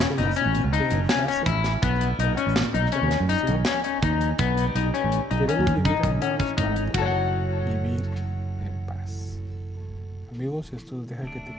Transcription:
0.00 snare, closed hi-hat
0.18 fingered electric bass F#1, clean electric guitar D#4, closed hi-hat
0.36 clean electric guitar C#4, closed hi-hat
0.46 fingered electric bass A1
0.55 closed hi-hat
0.64 fingered electric bass C#2
0.73 clean electric guitar D#4, closed hi-hat
0.90 fingered electric bass F#1, closed hi-hat
1.09 clean electric guitar C#4, snare, closed hi-hat
1.28 clean electric guitar C#4, closed hi-hat
1.46 fingered electric bass A1, clean electric guitar E4, kick, closed hi-hat
1.64 snare, closed hi-hat
1.82 fingered electric bass B1, clean electric guitar B3, kick, closed hi-hat
2.01 closed hi-hat
2.19 fingered electric bass B1, clean electric guitar D#4, closed hi-hat
2.37 clean electric guitar C#4, closed hi-hat
2.46 fingered electric bass A1
2.56 snare, closed hi-hat
2.74 fingered electric bass B1, clean electric guitar D#4, closed hi-hat
2.92 clean electric guitar C#4, closed hi-hat
3.02 fingered electric bass D#2
3.11 snare, closed hi-hat
3.20 fingered electric bass F#2
3.29 clean electric guitar D#4, closed hi-hat
3.47 fingered electric bass B1, closed hi-hat
3.65 clean electric guitar C#4, snare, closed hi-hat
3.84 clean electric guitar C#4, closed hi-hat
4.02 fingered electric bass D#2, clean electric guitar D#4, kick, closed hi-hat
4.21 closed hi-hat
4.38 fingered electric bass B1, clean electric guitar B3, kick, closed hi-hat
4.57 closed hi-hat
4.75 fingered electric bass B1, clean electric guitar D#4, closed hi-hat
4.94 clean electric guitar C#4, closed hi-hat
5.04 fingered electric bass A1
5.12 closed hi-hat
5.31 fingered electric bass B1, clean electric guitar D#4, closed hi-hat
5.49 clean electric guitar C#4, closed hi-hat
5.59 fingered electric bass D#2
5.67 kick, closed hi-hat
5.77 fingered electric bass F#2
5.85 clean electric guitar D#4, kick, closed hi-hat
6.03 fingered electric bass B1, kick, closed hi-hat
6.22 clean electric guitar C#4, closed hi-hat
6.39 clean electric guitar C#4, kick, closed hi-hat
6.57 fingered electric bass G#1, clean electric guitar D#4, kick, closed hi-hat
6.76 closed hi-hat
6.94 fingered electric bass F#1, clean electric guitar F#4 A4, kick, ride bell
7.02 clean electric guitar C#5 F#5

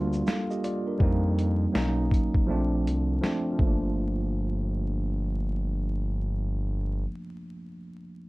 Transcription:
Already playing: analog synth bass D2, tine electric piano G3 A#3 D4 F4
0.13 shaker
0.27 tine electric piano A4 F5, snare, shaker
0.50 tine electric piano G4 D#5, shaker
0.64 tine electric piano F4 D5, closed hi-hat, shaker
0.87 tine electric piano D4 A#4
0.99 analog synth bass F2, tine electric piano G3 A#3 C4 D#4, kick
1.39 closed hi-hat
1.73 analog synth bass B1, tine electric piano F#3 A#3 C#4, snare
1.77 tine electric piano D#4
2.11 kick, closed hi-hat
2.34 kick
2.47 analog synth bass A#1, tine electric piano F3 A3 C4 D4
2.86 analog synth bass C2, closed hi-hat
3.21 tine electric piano F3 A3 C4 D4, snare
3.52 tine electric piano F3
3.57 analog synth bass G1, tine electric piano A3, kick
3.62 tine electric piano A#3
3.67 tine electric piano D4

